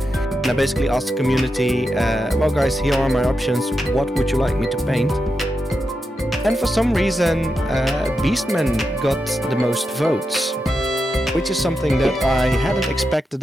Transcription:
Already playing: upright bass G1, kora C3 G3 B3 E4, string quartet C3 G3 E4
0.01 cabasa
0.14 kora G3 B3 E4, marimba G4, kick, cabasa
0.31 upright bass G1, marimba D5, cabasa
0.45 kora G3, marimba C5, clap, cabasa
0.62 cabasa
0.76 upright bass G1, kora G2, marimba B4, kick, cabasa
0.93 cabasa
1.07 string quartet D4, marimba B4, cabasa
1.24 upright bass G1, marimba B5, cabasa
1.38 kora B3, kick, clap, cabasa
1.47 string quartet F4
1.56 marimba B4
1.69 upright bass G1, kora G4, cabasa
1.87 marimba B4, cabasa
2.00 kora G3 B3 G4, marimba B5, kick, cabasa
2.31 upright bass D2, marimba B4, cabasa
2.49 cabasa
2.62 kora G3 B3 G4, marimba B4, kick, cabasa
2.79 upright bass G1, marimba B5
2.93 kora G3, clap, cabasa
3.10 marimba B4, cabasa
3.23 upright bass G1, kora G2, kick, cabasa
3.42 marimba B4, cabasa
3.55 marimba B5, cabasa
3.71 upright bass G1, cabasa
3.79 clap
3.86 kora B3, marimba B4, kick, cabasa
4.16 upright bass G1, kora G4, marimba B4, cabasa
4.34 marimba B5, cabasa
4.47 kora G3 B3 G4, kick, cabasa
4.64 marimba B4
4.78 upright bass D2, cabasa
4.96 marimba B4, cabasa
5.09 kora G3 B3 G4, marimba B5, kick, cabasa
5.26 upright bass G1
5.40 kora G3, marimba B4, clap, cabasa
5.58 cabasa
5.65 cabasa
5.70 upright bass A1, kora A2, string quartet A3, marimba C5, kick, cabasa
5.80 cabasa
5.88 marimba C6, cabasa
6.03 cabasa
6.19 upright bass A1, marimba C5, cabasa
6.33 kora D4, kick, clap, cabasa
6.39 cabasa
6.44 cabasa
6.50 marimba C5, cabasa
6.54 string quartet G4, cabasa
6.60 upright bass A1, kora A4, cabasa
6.65 string quartet D5, marimba C6, cabasa
6.82 cabasa
6.95 kora C4 D4 A4, marimba C5, kick, cabasa
7.25 upright bass E1, marimba C5, cabasa
7.43 marimba C6, cabasa
7.56 kora C4 D4 A4, kick, cabasa
7.74 upright bass A1, marimba C5
7.88 kora C4, clap, cabasa
8.05 marimba C5, cabasa
8.18 upright bass A1, kora A2, marimba C6, kick, cabasa
8.36 cabasa
8.49 marimba C5, cabasa
8.58 cabasa
8.66 upright bass A1, cabasa
8.74 cabasa
8.80 kora D4, marimba C5, kick, clap, cabasa
8.97 marimba C6, cabasa
9.10 upright bass A1, kora A4, cabasa
9.29 marimba C5, cabasa
9.42 kora C4 D4 A4, cabasa
9.60 marimba C5
9.73 marimba C6, cabasa
9.79 cabasa
9.84 cabasa
9.91 cabasa
10.04 kora C4 D4 A4, marimba C5
10.22 cabasa
10.35 kora C4, marimba C5, clap, cabasa
10.53 marimba C6, cabasa
10.66 upright bass C2, kora C3 G4, string quartet C3, marimba C5, violin E5, kick, cabasa
10.84 cabasa
10.94 string quartet B5, cabasa
11.14 upright bass C2, marimba C5, cabasa
11.28 violin C5, kick, clap, cabasa
11.46 marimba C5
11.58 upright bass C2, string quartet E4, cabasa
11.77 cabasa
11.90 kora B3 E4 G4, marimba C5, violin D5, kick, cabasa
12.21 upright bass G1, marimba C5, violin E5, cabasa
12.39 cabasa
12.52 kora B3 E4 G4, kick, cabasa
12.69 upright bass C2, marimba C5
12.83 clap, cabasa
13.00 marimba C5, cabasa

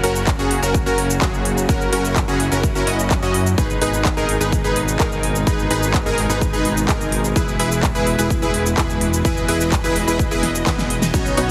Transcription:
Already playing: string section C#3 F#3 A#3 F#4
0.04 analog synth bass F#1, supersaw synth C#4 F#4 A#4, open hi-hat
0.16 cabasa
0.27 kick, clap, cabasa
0.39 analog synth bass F#1, supersaw synth C#4 F#4 G#4, cabasa
0.51 open hi-hat
0.63 analog synth bass F#1, supersaw synth C#4 F#4 A#4, cabasa
0.74 kick, cabasa
0.86 analog synth bass F#1, supersaw synth C#4 F#4 A#4, cabasa
0.98 open hi-hat
1.10 cabasa
1.22 analog synth bass F#1, supersaw synth C#4 F#4 G#4, kick, clap, cabasa
1.34 cabasa
1.45 open hi-hat
1.58 cabasa
1.69 analog synth bass F#1, supersaw synth C#4 F#4 A#4, string section E4, kick, cabasa
1.81 cabasa
1.93 analog synth bass F#1, supersaw synth C#4 F#4 A#4, open hi-hat
2.05 cabasa
2.16 kick, clap, cabasa
2.28 analog synth bass F#1, supersaw synth C#4 F#4 G#4, cabasa
2.40 open hi-hat
2.52 analog synth bass F#1, supersaw synth C#4 F#4 A#4, cabasa
2.63 kick, cabasa
2.75 analog synth bass F#1, supersaw synth C#4 F#4 A#4, cabasa
2.87 analog synth bass F#1, supersaw synth C#4 F#4 D#5, open hi-hat
2.99 cabasa
3.11 kick, clap, cabasa
3.23 analog synth bass F#2, supersaw synth C#4 F#4 D#5, cabasa
3.34 open hi-hat
3.47 cabasa
3.58 analog synth bass G#1, string section B2 D#3 G#3 D#4, supersaw synth D#4 G#4 B4, kick, cabasa
3.70 cabasa
3.82 analog synth bass G#1, supersaw synth D#4 G#4 B4, open hi-hat
3.94 cabasa
4.05 kick, clap, cabasa
4.17 analog synth bass G#1, supersaw synth D#4 G#4 A#4, cabasa
4.29 open hi-hat
4.41 analog synth bass G#1, supersaw synth D#4 G#4 B4, cabasa
4.52 kick, cabasa
4.64 analog synth bass G#1, supersaw synth D#4 G#4 B4, cabasa
4.76 open hi-hat
4.88 cabasa
5.00 analog synth bass G#1, supersaw synth D#4 G#4 A#4, kick, clap, cabasa
5.12 cabasa
5.23 open hi-hat
5.36 cabasa
5.47 analog synth bass G#1, supersaw synth D#4 G#4 B4, kick, cabasa
5.59 cabasa
5.71 analog synth bass G#1, supersaw synth D#4 G#4 B4, open hi-hat
5.83 cabasa
5.94 kick, clap, cabasa
6.06 analog synth bass G#1, supersaw synth D#4 G#4 A#4, cabasa
6.18 open hi-hat
6.30 analog synth bass G#1, supersaw synth D#4 G#4 B4, cabasa
6.41 kick, cabasa
6.53 analog synth bass G#1, supersaw synth D#4 G#4 B4, cabasa
6.65 open hi-hat
6.77 cabasa
6.89 analog synth bass G#1, supersaw synth D#4 G#4 A#4, kick, clap, cabasa
7.01 cabasa
7.12 open hi-hat
7.25 cabasa
7.36 analog synth bass E1, string section E3 E4, supersaw synth E4 G#4 B4, kick, cabasa
7.48 cabasa
7.60 analog synth bass E1, supersaw synth E4 G#4 B4, open hi-hat
7.72 cabasa
7.83 kick, clap, cabasa
7.95 analog synth bass E1, supersaw synth E4 G#4 B4, cabasa
8.07 open hi-hat
8.19 analog synth bass E1, supersaw synth E4 G#4 B4, cabasa
8.30 kick, cabasa
8.42 analog synth bass E1, supersaw synth E4 G#4 B4, cabasa
8.54 open hi-hat
8.66 cabasa
8.78 analog synth bass E1, supersaw synth E4 G#4 B4, kick, clap, cabasa
8.90 cabasa
9.01 open hi-hat
9.14 cabasa
9.25 analog synth bass E1, supersaw synth E4 G#4 B4, string section D#5, kick, cabasa
9.37 cabasa
9.48 analog synth bass E1, supersaw synth E4 G#4 B4, open hi-hat
9.61 cabasa
9.72 kick, clap, cabasa
9.84 analog synth bass E1, supersaw synth E4 G#4 B4, cabasa
9.96 open hi-hat
10.08 analog synth bass E1, supersaw synth E4 G#4 B4, cabasa
10.19 kick, swell, cabasa
10.31 analog synth bass E1, supersaw synth E4 G#4 B4, cabasa
10.43 snare, open hi-hat
10.55 cabasa
10.67 analog synth bass E1, supersaw synth E4 G#4 B4, kick, snare, clap, cabasa
10.78 snare, cabasa
10.90 open hi-hat
11.02 snare, cabasa
11.14 analog synth bass B1, string section C#3 F#3 B3, supersaw synth B3 C#4 D#4 F#4 C#5, kick, crash, cabasa
11.26 cabasa
11.37 analog synth bass B1, supersaw synth B3 C#4 D#4 F#4 C#5, open hi-hat, ride

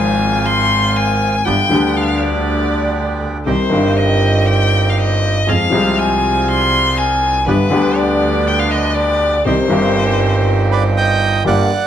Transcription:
Already playing: grand piano G#1 G#2 F3 G#3 C4 G#4, double bass G#1, bandoneon C4 F4 G#4, violin G#5
0.46 violin C6
0.96 violin G#5
1.45 grand piano G1 G2 D3 G3 B3 G4, double bass G1, bandoneon B3 D4 G4, violin G5
1.70 double bass D2, grand piano D2 D3 G3 B3 G4, bandoneon B3 D4 G4
1.96 violin F5
2.20 violin D5
3.46 grand piano C2 C3 D#3 G3 C4 G4, double bass C2, bandoneon C4 D#4 G4, violin C5
3.69 double bass G1, grand piano G1 G2 D#3 G3 C4, bandoneon C4 D#4 G4
3.74 grand piano G4
3.97 violin D#5
4.46 violin G5
4.89 violin F5
4.99 violin D#5
5.47 grand piano F2 F3 G#3 C4 G#4, double bass F2, bandoneon C4 F4 G#4, violin F5
5.70 grand piano C2 C3 F3 G#3 C4 G#4, double bass C2, bandoneon C4 F4 G#4
5.99 violin G#5
6.48 violin C6
6.97 violin G#5
7.46 double bass G1, grand piano G1 G2 D3 G3 B3 G4, bandoneon B3 D4 G4, violin B4
7.70 grand piano D2 D3 G3 B3 G4, double bass D2, bandoneon B3 D4 G4
7.98 violin D5
8.47 violin G5
8.59 violin F5
8.70 violin D#5
8.94 violin D5
9.45 grand piano C2 C3 D#3 G3 C4 G4, double bass C2, bandoneon C4 D#4 G4, violin C5
9.68 grand piano G1 G2 D#3 G3 C4, double bass G1, bandoneon C4 D#4 G4
9.72 grand piano G4
10.72 bandoneon B4 D5
10.97 bandoneon D#5 G5
11.44 grand piano G1 G2 D3 G3 A#3 G4, double bass G1, bandoneon A#3 D4 G4 D5 F#5

